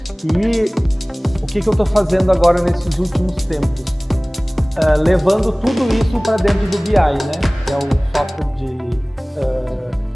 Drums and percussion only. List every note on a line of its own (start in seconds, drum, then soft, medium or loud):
0.06 closed hi-hat medium
0.06 cabasa medium
0.19 closed hi-hat soft
0.19 cabasa soft
0.29 kick loud
0.29 closed hi-hat medium
0.29 cabasa soft
0.43 closed hi-hat soft
0.53 closed hi-hat medium
0.53 cabasa medium
0.67 closed hi-hat soft
0.67 cabasa soft
0.77 kick loud
0.77 closed hi-hat medium
0.77 cabasa soft
0.90 closed hi-hat soft
0.90 cabasa soft
1.01 closed hi-hat medium
1.01 cabasa medium
1.14 closed hi-hat soft
1.14 cabasa soft
1.25 kick loud
1.25 closed hi-hat medium
1.25 cabasa soft
1.38 closed hi-hat soft
1.48 closed hi-hat medium
1.48 cabasa medium
1.62 closed hi-hat soft
1.62 cabasa soft
1.72 kick loud
1.72 closed hi-hat medium
1.72 cabasa soft
1.86 closed hi-hat soft
1.86 cabasa soft
1.96 closed hi-hat medium
1.96 cabasa medium
2.10 closed hi-hat soft
2.10 cabasa soft
2.20 kick loud
2.20 closed hi-hat medium
2.20 cabasa soft
2.33 closed hi-hat soft
2.44 closed hi-hat medium
2.44 tambourine medium
2.44 cabasa medium
2.57 closed hi-hat soft
2.57 tambourine medium
2.57 cabasa soft
2.68 kick loud
2.68 closed hi-hat medium
2.68 cabasa soft
2.81 closed hi-hat soft
2.81 cabasa soft
2.91 closed hi-hat medium
2.91 tambourine medium
2.91 cabasa medium
3.04 closed hi-hat soft
3.04 tambourine medium
3.04 cabasa soft
3.15 kick loud
3.15 closed hi-hat medium
3.15 cabasa soft
3.29 closed hi-hat soft
3.39 closed hi-hat medium
3.39 tambourine medium
3.39 cabasa medium
3.53 closed hi-hat soft
3.53 tambourine medium
3.53 cabasa soft
3.63 kick loud
3.63 closed hi-hat medium
3.63 cabasa soft
3.77 closed hi-hat soft
3.77 cabasa soft
3.86 closed hi-hat medium
3.86 tambourine medium
3.86 cabasa medium
4.00 closed hi-hat soft
4.00 tambourine medium
4.00 cabasa soft
4.10 kick loud
4.10 closed hi-hat medium
4.10 cabasa soft
4.24 closed hi-hat soft
4.33 closed hi-hat medium
4.33 tambourine loud
4.33 cabasa medium
4.48 closed hi-hat soft
4.48 tambourine soft
4.48 cabasa soft
4.58 kick loud
4.58 closed hi-hat medium
4.58 cabasa soft
4.71 closed hi-hat soft
4.71 cabasa soft
4.82 kick medium
4.82 closed hi-hat medium
4.82 cabasa medium
4.95 closed hi-hat soft
4.95 tambourine medium
4.95 cabasa soft
5.06 kick loud
5.06 closed hi-hat medium
5.06 cabasa soft
5.19 closed hi-hat soft
5.29 closed hi-hat medium
5.29 tambourine medium
5.29 cabasa medium
5.43 closed hi-hat soft
5.43 tambourine medium
5.43 cabasa soft
5.67 snare medium
5.77 snare medium
5.91 snare medium
6.01 kick loud
6.01 closed hi-hat medium
6.25 cross-stick medium
6.25 open hi-hat loud
6.38 closed hi-hat medium
6.48 kick loud
6.48 clap loud
6.48 closed hi-hat medium
6.72 open hi-hat loud
6.86 closed hi-hat medium
6.96 kick loud
6.96 closed hi-hat medium
7.20 cross-stick medium
7.20 open hi-hat loud
7.33 closed hi-hat medium
7.44 kick loud
7.44 clap loud
7.44 closed hi-hat medium
7.68 cross-stick medium
7.68 open hi-hat loud
7.81 closed hi-hat medium
7.91 kick loud
7.91 closed hi-hat medium
8.15 cross-stick medium
8.15 clap soft
8.15 open hi-hat loud
8.29 closed hi-hat medium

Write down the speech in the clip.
e o que, que eu estou fazendo agora nesses últimos tempos? Uh, levando tudo isso para dentro do BI, né? que é o software de uh,